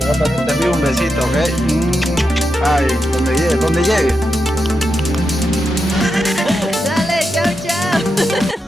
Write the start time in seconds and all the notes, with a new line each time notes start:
Already playing: C2 C3 E3 G3 A#3 D4 E5
0.01 closed hi-hat, tambourine
0.14 closed hi-hat, tambourine
0.25 C2 C4 A#4 E5, closed hi-hat, tambourine
0.38 C4, closed hi-hat, tambourine, high conga
0.49 C4 D5, closed hi-hat, tambourine
0.62 A#4, closed hi-hat, tambourine
0.73 C4, closed hi-hat, tambourine
0.86 C4, closed hi-hat, tambourine
0.97 C5 D5, closed hi-hat, tambourine, high conga
1.10 closed hi-hat, tambourine
1.21 closed hi-hat, tambourine
1.34 closed hi-hat, tambourine, low conga
1.45 closed hi-hat, tambourine
1.58 closed hi-hat, tambourine, high conga
1.68 closed hi-hat, tambourine
1.82 closed hi-hat, tambourine
1.93 closed hi-hat, tambourine
2.05 closed hi-hat, tambourine
2.17 D2 D3 A3 E4 G4 A4, closed hi-hat, tambourine, riser
2.30 D4, closed hi-hat, tambourine, high conga
2.41 D4, closed hi-hat, tambourine
2.54 A4 A#4, closed hi-hat
2.65 D4 A4, closed hi-hat, tambourine
2.78 D4, closed hi-hat, tambourine
2.89 G4 C5, closed hi-hat, tambourine, high conga
3.02 closed hi-hat, tambourine
3.13 closed hi-hat, tambourine
3.26 closed hi-hat, tambourine
3.37 closed hi-hat, tambourine, low conga
3.50 closed hi-hat, tambourine, high conga
3.61 closed hi-hat, tambourine
3.73 closed hi-hat, tambourine
3.85 closed hi-hat, tambourine
3.98 closed hi-hat, tambourine
4.09 D2 D4 G4, closed hi-hat, tambourine
4.22 A3, closed hi-hat, tambourine, high conga
4.33 A3, closed hi-hat, tambourine
4.46 A4, closed hi-hat, tambourine
4.57 A3, closed hi-hat, tambourine
4.70 A3, closed hi-hat, tambourine
4.81 A4, closed hi-hat, tambourine, high conga
4.93 closed hi-hat, tambourine
5.05 closed hi-hat, tambourine
5.18 closed hi-hat, tambourine, low conga
5.29 closed hi-hat, tambourine
5.42 closed hi-hat, tambourine, high conga
5.53 closed hi-hat, tambourine
5.66 closed hi-hat, tambourine
5.77 closed hi-hat, tambourine, low conga
5.90 closed hi-hat, tambourine
6.01 G2 G3 A#3 F4 A#4 A5, kick, snare, closed hi-hat, tambourine, riser
6.13 G3, closed hi-hat, tambourine
6.25 G3, open hi-hat, tambourine
6.38 F4 D5, closed hi-hat, tambourine
6.49 G3, kick, snare, closed hi-hat, tambourine
6.62 G3, closed hi-hat, tambourine
6.73 A4 D5, open hi-hat, tambourine
6.86 closed hi-hat, tambourine
6.97 E5, kick, snare, closed hi-hat, tambourine
7.10 closed hi-hat, tambourine
7.21 open hi-hat, tambourine
7.34 D5, closed hi-hat, tambourine
7.45 kick, snare, closed hi-hat, tambourine
7.57 closed hi-hat, tambourine
7.69 open hi-hat, tambourine
7.82 closed hi-hat, tambourine
7.93 G4 A#4, kick, snare, closed hi-hat, tambourine
8.06 G3, closed hi-hat, tambourine
8.17 G3, open hi-hat, tambourine
8.30 G4 D5, closed hi-hat
8.41 G3, kick, snare, closed hi-hat, tambourine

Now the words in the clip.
yo también te envío un besito, ¿ok? Mm, ay, donde llegue, donde llegue. Dale, chao, chao.